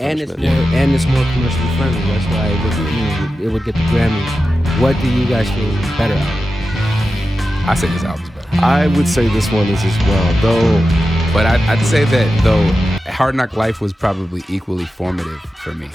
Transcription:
0.45 fingered electric bass E1, distorted electric guitar E2
1.06 fingered electric bass C2, distorted electric guitar C3
1.36 fingered electric bass E1, distorted electric guitar E2
1.95 fingered electric bass F#1, distorted electric guitar F#2
2.25 fingered electric bass E1, distorted electric guitar E2
2.85 fingered electric bass D2, distorted electric guitar D3
3.74 fingered electric bass E1, distorted electric guitar E2
4.05 fingered electric bass D2, distorted electric guitar D3
4.35 fingered electric bass E1, distorted electric guitar E2
4.64 fingered electric bass E1, distorted electric guitar E2
4.94 fingered electric bass G1, distorted electric guitar G2
5.24 fingered electric bass G1, distorted electric guitar G2
5.83 fingered electric bass D2, distorted electric guitar D3
6.13 fingered electric bass G1, distorted electric guitar G2
6.74 fingered electric bass A1, distorted electric guitar A2
7.03 fingered electric bass G1, distorted electric guitar G2
7.63 fingered electric bass F1, distorted electric guitar F2
8.53 fingered electric bass F2, distorted electric guitar F3
9.12 fingered electric bass G1, distorted electric guitar G2
9.42 fingered electric bass A1, distorted electric guitar A2
9.71 fingered electric bass A1, distorted electric guitar A2
10.00 fingered electric bass E1, distorted electric guitar E2, kick, crash
10.30 fingered electric bass A1, distorted electric guitar A2, kick, ride
10.60 fingered electric bass E2, distorted electric guitar E3, snare, ride
10.90 fingered electric bass E1, distorted electric guitar E2, kick, ride
11.20 ride
11.50 fingered electric bass A1, distorted electric guitar A2, kick, ride
11.80 snare, ride
12.10 ride
12.39 fingered electric bass E1, distorted electric guitar E2, kick, ride
12.68 fingered electric bass F#1, distorted electric guitar F#2, kick, ride

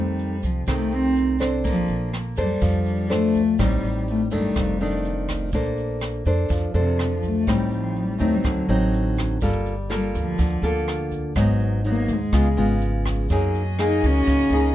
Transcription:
Already playing: upright bass F2, nylon-string guitar F2 D#3 A3 C4, cello G3
0.19 closed hi-hat
0.43 upright bass C2, cello F3, kick, closed hi-hat, shaker
0.67 upright bass C2, nylon-string guitar C3 D#3 A3 C4, cello A3, kick, cross-stick, closed hi-hat, shaker
0.92 cello C4, closed hi-hat, shaker
1.16 closed hi-hat, shaker
1.39 nylon-string guitar D4 A4 C5, kick, cross-stick, shaker
1.64 upright bass A#1, cello F3, nylon-string guitar A#3, kick, closed hi-hat, shaker
1.88 upright bass A#1, closed hi-hat, shaker
2.14 cross-stick, closed hi-hat
2.36 upright bass F2, cello G3, nylon-string guitar D4 A4 C5, kick, closed hi-hat, shaker
2.61 upright bass F2, nylon-string guitar F3, kick, closed hi-hat, shaker
2.85 closed hi-hat, shaker
3.10 cello A3, nylon-string guitar D4 A4 C5, cross-stick, closed hi-hat, shaker
3.34 kick, closed hi-hat, shaker
3.59 upright bass A1, nylon-string guitar A2 G3 C4 D#4, cello G3, kick, cross-stick, closed hi-hat, shaker
3.83 upright bass A1, closed hi-hat, shaker
4.08 cello A3, closed hi-hat
4.31 upright bass G1, nylon-string guitar D#3 A3 D4, cello G3, kick, closed hi-hat, shaker
4.55 upright bass F1, nylon-string guitar F2, kick, cross-stick, closed hi-hat, shaker
4.80 nylon-string guitar D#3 A3 D4, closed hi-hat, shaker
5.05 closed hi-hat
5.28 kick, cross-stick, shaker
5.52 upright bass A#1, nylon-string guitar A#3 D4 A4 C5, kick, closed hi-hat, shaker
5.77 closed hi-hat, shaker
6.01 cross-stick, closed hi-hat, shaker
6.26 upright bass F2, nylon-string guitar D4 A4 C5, kick, closed hi-hat, shaker
6.49 upright bass F2, nylon-string guitar F3, kick, closed hi-hat, shaker
6.74 upright bass F2, nylon-string guitar D4 A4 C5, closed hi-hat, shaker
6.78 cello C3
6.99 cross-stick, closed hi-hat
7.04 cello F3
7.22 kick, closed hi-hat, shaker
7.27 cello A3
7.47 upright bass A1, nylon-string guitar A2 G3 C4 D#4, kick, cross-stick, closed hi-hat, shaker
7.54 cello G3
7.71 closed hi-hat, shaker
7.76 cello F3
7.96 closed hi-hat
8.03 cello G3
8.18 upright bass D#2, nylon-string guitar F#3 C4 D#4, cello A3, kick, closed hi-hat, shaker
8.34 cello G3
8.43 upright bass D2, nylon-string guitar D3, kick, cross-stick, closed hi-hat, shaker
8.50 cello F#3
8.68 upright bass A1, nylon-string guitar F#3 C4 D#4, closed hi-hat, shaker
8.94 closed hi-hat
9.17 kick, cross-stick, shaker
9.41 upright bass G1, nylon-string guitar G3 A#3 F4 A4, kick, closed hi-hat, shaker
9.65 closed hi-hat, shaker
9.90 nylon-string guitar A#3 F4 A4, cross-stick, closed hi-hat, shaker
9.95 cello G3
10.15 upright bass D2, cello F3, kick, closed hi-hat, shaker
10.38 upright bass D2, nylon-string guitar D3, kick, closed hi-hat, shaker
10.62 upright bass D2, nylon-string guitar A#3 F4 A4, closed hi-hat, shaker
10.88 cross-stick, closed hi-hat
11.11 kick, closed hi-hat, shaker
11.35 upright bass G#1, nylon-string guitar G#2 F#3 B3 D#4, kick, cross-stick, closed hi-hat, shaker
11.60 closed hi-hat, shaker
11.84 nylon-string guitar F#3 B3 D#4, closed hi-hat
11.90 cello A#3
12.08 upright bass D#2, kick, closed hi-hat, shaker
12.12 cello G#3
12.33 upright bass C#2, nylon-string guitar C#3 G#3 B3 F4, kick, cross-stick, closed hi-hat, shaker
12.56 upright bass G#1, nylon-string guitar G#3 B3 F4, closed hi-hat, shaker
12.81 closed hi-hat, shaker
13.05 kick, cross-stick, closed hi-hat, shaker
13.29 upright bass F#2, nylon-string guitar F#3 A#3 D#4 G#4, string section A#3 F#4 G#4 D#5, kick, closed hi-hat, shaker
13.54 closed hi-hat, shaker
13.79 nylon-string guitar A#3 D#4 G#4, cross-stick, closed hi-hat, shaker
13.84 cello D#4
14.03 upright bass C#2, cello C#4, kick, closed hi-hat, shaker
14.26 upright bass C#2, nylon-string guitar C#3, kick, closed hi-hat, shaker
14.50 upright bass C#2, nylon-string guitar A#3 D#4 G#4, closed hi-hat, shaker

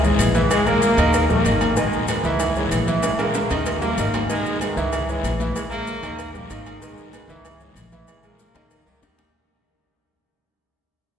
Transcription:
Already playing: upright bass C#2
0.03 trombone section G#2 E3, grand piano G#3 G#4 C#5, high conga, maracas
0.18 upright bass A#1, cowbell, high conga, low agogo, short guiro, maracas
0.35 grand piano E3 E4 E5, cowbell, high conga, short guiro, maracas
0.50 trombone section C#3 G#3, cowbell, low agogo, long guiro, maracas
0.66 trombone section C#3 A#3, grand piano G#3 G#4 A#4, high conga, low agogo, maracas
0.82 cowbell, high conga, short guiro, maracas
0.97 upright bass D#2, grand piano D#3 D#4 D#5, cowbell, high conga, low agogo, short guiro, maracas
1.13 cowbell, high conga, low agogo, long guiro, maracas
1.29 upright bass A#1, trombone section C#3 A#3, grand piano G3 G4 A#4, high conga, maracas
1.44 upright bass G#1, grand piano D#3 D#4 D#5, cowbell, high conga, low agogo, short guiro, maracas
1.61 cowbell, high conga, low agogo, short guiro, maracas
1.77 trombone section B2 G#3, grand piano D#3 D#4 D#5, cowbell, high conga, low agogo, long guiro, maracas
1.93 high conga, maracas
2.08 trombone section G#2 D#3, grand piano G#3 G#4 B4, cowbell, high conga, low agogo, short guiro, maracas
2.24 upright bass C#2, grand piano E3 E4 E5, high conga, short guiro, maracas
2.40 trombone section G#2 D#3, cowbell, high conga, low conga, low agogo, long guiro, maracas
2.55 trombone section G#2 E3, grand piano G#3 G#4 C#5, high conga, low conga, maracas
2.71 upright bass A#1, cowbell, high conga, low agogo, short guiro, maracas
2.87 grand piano E3 E4 E5, cowbell, high conga, short guiro, maracas
3.03 trombone section C#3 G#3, cowbell, high conga, high timbale, low agogo, long guiro, maracas
3.18 trombone section C#3 A#3, grand piano G#3 G#4 A#4, high conga, high timbale, low agogo, maracas
3.34 cowbell, high conga, high timbale, short guiro, maracas
3.50 upright bass D#2, grand piano D#3 D#4 D#5, cowbell, high conga, high timbale, low agogo, short guiro, maracas
3.66 cowbell, high conga, low timbale, low agogo, long guiro, maracas
3.81 trombone section C#3 A#3, grand piano G3 G4 A#4, high conga, low timbale, maracas
3.98 upright bass G#1, grand piano D#3 D#4 D#5, cowbell, high conga, low agogo, short guiro, maracas
4.14 cowbell, high conga, low timbale, low agogo, short guiro, maracas
4.28 trombone section B2 G#3, grand piano D#3 D#4 D#5, cowbell, high conga, low agogo, long guiro, maracas
4.46 high conga, maracas
4.60 trombone section G#2 D#3, grand piano G#3 G#4 B4, cowbell, high conga, low agogo, short guiro, maracas
4.76 upright bass C#2, grand piano E3 E4 E5, high conga, short guiro, maracas
4.92 trombone section G#2 D#3, cowbell, high conga, low conga, low agogo, long guiro, maracas
5.08 trombone section G#2 E3, grand piano G#3 G#4 C#5, high conga, maracas
5.23 upright bass A#1, cowbell, high conga, low agogo, short guiro, maracas
5.40 grand piano E3 E4 E5, cowbell, high conga, short guiro, maracas
5.55 trombone section C#3 G#3, cowbell, high conga, low agogo, long guiro, maracas
5.70 trombone section C#3 A#3, grand piano G#3 G#4 A#4, high conga, low agogo, maracas
5.87 cowbell, high conga, short guiro, maracas
6.02 upright bass D#2, grand piano D#3 D#4 D#5, cowbell, high conga, low agogo, short guiro, maracas
6.19 cowbell, high conga, low agogo, long guiro, maracas
6.34 upright bass A#1, trombone section C#3 A#3, grand piano G3 G4 A#4, high conga, maracas
6.50 upright bass G#1, grand piano D#3 D#4 D#5, cowbell, high conga, low agogo, short guiro, maracas
6.66 cowbell, high conga, low agogo, short guiro, maracas
6.81 trombone section B2 G#3, grand piano D#3 D#4 D#5, cowbell, low agogo, long guiro, maracas
6.97 high conga, maracas
7.12 trombone section G#2 D#3, grand piano G#3 G#4 B4, cowbell, high conga, low agogo, short guiro, maracas
7.28 upright bass C#2, grand piano E3 E4 E5, high conga, short guiro, maracas
7.45 trombone section G#2 D#3, cowbell, high conga, low conga, low agogo, long guiro, maracas
7.60 trombone section G#2 E3, grand piano G#3 G#4 C#5, high conga, low conga, maracas
7.75 upright bass A#1, cowbell, high conga, low agogo, short guiro, maracas
7.92 grand piano E3 E4 E5, cowbell, high conga, short guiro, maracas
8.07 trombone section C#3 G#3, cowbell, low agogo, long guiro, maracas
8.23 trombone section C#3 A#3, grand piano G#3 G#4 A#4, high conga, low agogo, maracas
8.39 cowbell, high conga, short guiro, maracas
8.54 upright bass D#2, saxophone section C#3, grand piano D#3 D#4 D#5, cowbell, high bongo, high conga, low agogo, short guiro, maracas
8.71 saxophone section D#3, cowbell, high conga, low agogo, long guiro, maracas
8.86 upright bass C#2, saxophone section D#3, grand piano G3 G4 A#4, high conga, maracas
9.02 upright bass D#2, grand piano D#3 D#4 D#5, saxophone section G3, cowbell, low bongo, high conga, low agogo, short guiro, maracas
9.18 cowbell, low bongo, high conga, low agogo, short guiro, maracas

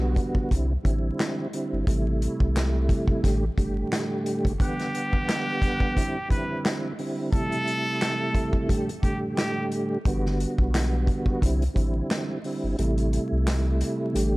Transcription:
Already playing: sub bass B1, tonewheel organ D3 G3 B3 F#4
0.16 kick, closed hi-hat
0.35 kick
0.50 sub bass C2, tonewheel organ D3 G3 C4 E4, kick, closed hi-hat
0.83 sub bass A1, tonewheel organ D3 G3 C4 E4, kick, closed hi-hat
1.20 snare, clap, closed hi-hat
1.53 tonewheel organ D3 G3 C4 E4, closed hi-hat
1.73 sub bass G1
1.87 sub bass A1, tonewheel organ C3 G3 A3 E4, kick, closed hi-hat
2.22 closed hi-hat
2.40 sub bass C2, kick
2.56 snare, clap, closed hi-hat
2.89 kick, closed hi-hat
3.08 kick
3.22 sub bass A1, tonewheel organ A2 D3 G3 A3 G4, kick, snare, closed hi-hat
3.57 sub bass G1, tonewheel organ A2 D3 G3 A3 G4, kick, closed hi-hat
3.93 snare, clap, closed hi-hat
4.26 closed hi-hat
4.45 sub bass F#1, kick, closed hi-hat
4.60 tonewheel organ D3 G3 B3 F#5, muted trumpet G4, kick, closed hi-hat
4.79 snare, closed hi-hat
4.95 closed hi-hat
5.13 kick
5.29 snare, clap, closed hi-hat
5.62 kick, closed hi-hat
5.80 kick
5.96 tonewheel organ D3 G3 C4 E4, kick, closed hi-hat
6.28 tonewheel organ D3 G3 C4 E4, muted trumpet B4, kick, closed hi-hat
6.65 snare, clap, closed hi-hat
6.99 tonewheel organ D3 G3 C4 E4, open hi-hat
7.32 tonewheel organ C3 G3 A3 E4, muted trumpet A4, kick, closed hi-hat
7.52 closed hi-hat
7.67 closed hi-hat
8.02 snare, clap, closed hi-hat
8.35 kick, closed hi-hat
8.53 kick
8.67 tonewheel organ A2 D3 G3 A3 G4, kick, closed hi-hat
8.89 closed hi-hat
9.02 tonewheel organ A2 D3 G3 A3 G4, muted trumpet G4, kick, closed hi-hat
9.37 muted trumpet G4, snare, clap, closed hi-hat
9.72 closed hi-hat
10.05 sub bass G1, tonewheel organ D3 G3 B3 F#4, kick, closed hi-hat
10.26 snare
10.40 closed hi-hat
10.58 sub bass B1, kick
10.74 snare, clap, closed hi-hat
11.07 kick, closed hi-hat
11.26 kick
11.41 sub bass C2, tonewheel organ D3 G3 C4 E4, kick, closed hi-hat
11.62 closed hi-hat
11.74 sub bass A1, tonewheel organ D3 G3 C4 E4, kick, closed hi-hat
12.11 snare, clap, closed hi-hat
12.44 tonewheel organ D3 G3 C4 E4, open hi-hat
12.64 sub bass G1
12.78 sub bass A1, tonewheel organ C3 G3 A3 E4, closed hi-hat
12.98 closed hi-hat
13.13 closed hi-hat
13.32 sub bass C2
13.47 snare, clap, closed hi-hat
13.81 closed hi-hat
14.13 sub bass A1, tonewheel organ A2 D3 G3 A3 G4, closed hi-hat

